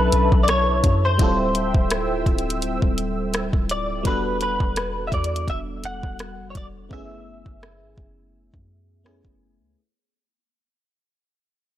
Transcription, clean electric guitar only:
Already playing: B4
0.43 D5
0.50 C#5
1.05 C5
3.71 D5
4.07 B4
4.42 B4
5.07 E5
5.14 D5
5.50 E5
5.85 F#5
6.50 C#5
6.57 D5
6.93 E5

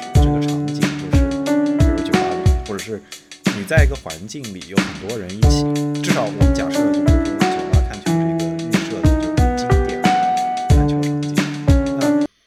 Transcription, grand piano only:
Already playing: B3 G4 F#5
0.16 D3
1.13 C#4
1.47 D4
1.79 E4
2.13 F#4
5.44 D3
6.40 C#4
6.75 D4
7.06 E4
7.40 F#4
8.06 E3
9.03 D#4
9.38 B3
9.70 G4
10.04 F#5
10.71 D3
11.68 C#4
12.02 D4

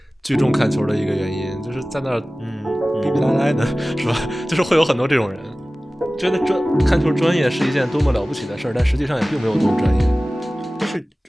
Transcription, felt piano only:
0.34 D3 F#3
0.41 A3 C#4
0.47 E4
2.64 F#4 A4
2.81 A4 C#5
3.05 F#4 A4
3.15 D3 F#3
3.21 A3 B3
3.28 E4
6.01 G#4 B4
6.24 F#4 A4
6.41 D4 F#4
6.65 C#4 E4
6.74 D3 F#3
6.80 A3 C#4
6.87 E4
9.54 E3 G#3
9.61 A3 B3 D4
9.67 F#4

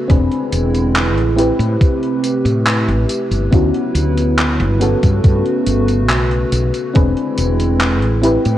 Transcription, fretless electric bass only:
0.10 E1
0.52 E1
1.17 A1
1.59 A2
2.45 A2
2.88 A1
3.31 G1
3.53 D2
3.95 D2
4.60 G1
5.03 G2
5.24 G2
5.66 G1
6.09 B1
6.52 B1
6.95 E1
7.38 E1
8.03 A1
8.46 A2

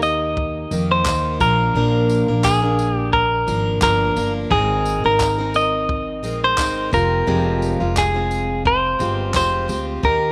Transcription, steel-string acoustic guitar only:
Already playing: A#3 D#4 G4
0.71 D#3 A#3 D#4 G4
1.05 D#3 A#3 D#4 G4
1.40 F3 A#3 D4 A#4
1.75 A#2 F3 A#3 D4 A#4
2.28 A#3 D4 A#4
2.62 A#3 D4 A#4
3.47 F3 A#3 D4 A#4
3.82 F3 A#3 D4 A#4
4.16 F3 A#3 D4 A#4
4.50 G#3 C4 D#4 A#4
5.04 C4 D#4 A#4
5.38 C4 D#4 A#4
6.23 G#3 C4 D#4 A#4
6.57 G#3 C4 D#4 A#4
6.91 G#3 C4 F4 G4
7.27 F2 F3 G#3 C4 F4 G4
7.80 G#3 C4 F4 G4
8.14 G#3 C4 F4
8.99 G#3 C4 F4 G4
9.34 G#3 C4 F4 G4
9.68 G#3 C4 F4 G4
10.03 D#3 D#4 G4 A#4

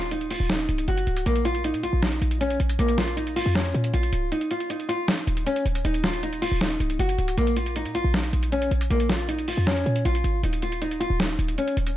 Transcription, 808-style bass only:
Already playing: D#1
0.40 D#1
0.69 C#1
0.88 F#1
1.07 C#1
1.26 A#1
1.74 A#2
1.83 A#1
1.93 A#1
2.22 A#1
2.60 A#1
2.79 A#1
3.46 F2
3.74 A#2
3.94 A#1
4.13 C#1
5.27 D#1
5.66 D#1
5.85 D#1
6.52 D#1
6.80 C#1
6.99 F#1
7.18 C#1
7.38 A#1
7.85 A#2
7.95 A#1
8.04 A#1
8.33 A#1
8.71 A#1
8.90 A#1
9.57 F2
9.86 A#2
10.05 A#1
10.24 G#1
10.43 D#1
11.10 D#1
11.39 D#1
11.77 D#1

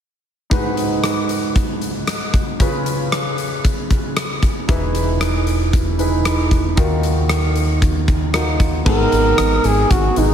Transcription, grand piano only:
0.50 G#2 D#4 F#4 G#4 B4
2.59 C#3 C#4 F4 G#4 B4
4.68 E3 D#4 E4 G#4 B4
5.98 D#4 E4 G#4 B4
6.76 D#3 D#4 F4 F#4 A#4
8.33 D#4 F4 F#4 A#4
8.85 G#2 B3 D#4 F#4 G#4
10.16 B3 D#4 F#4 G#4

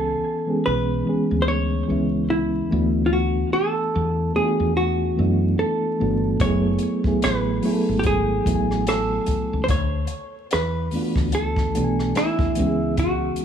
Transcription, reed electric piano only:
Already playing: E3 B3 C#4 G#5
0.46 E3 G#3 B3 C#4 G#4
1.05 E3 G#3 B3 C#4
1.09 G#4
1.87 E3 G#3 B3 C#4
1.92 E4
2.70 E3 A3 B3 D4 F#4
4.34 E3 A3 B3 D4
4.39 F4
4.45 F#4
5.16 E3 A3 B3 D4
5.20 E4
5.99 E3 A3 B3 D4
6.03 F#4
6.39 F#3 A3 B3 E4
6.44 G#4
7.04 F#3 A3 B3 E4
7.08 G#4
7.63 F#3 A3 B3 E4
7.67 G#4
7.73 A4
8.45 F#3 A3 B3 E4
8.49 F#4
8.55 G#5
10.92 E3 A3 B3 D4 F4
11.02 F#4
11.74 E3 A3 B3 D4
11.78 G4
11.84 G#5
12.56 E3 G#3 B3 C#4
12.60 G4
12.66 G#4

